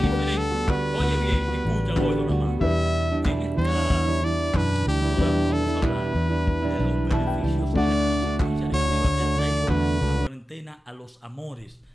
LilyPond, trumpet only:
\new Staff \with { instrumentName = "Trumpet" } { \time 4/4 \key e \dorian \tempo 4 = 93 g'8 a'8 b'2~ b'8 r8 | e''4 r8 cis''4 d''8 b'8 g'8~ | g'8 a'8 b'2~ b'8 r8 | d''4 r8 cis''4 d''8 b'4 | }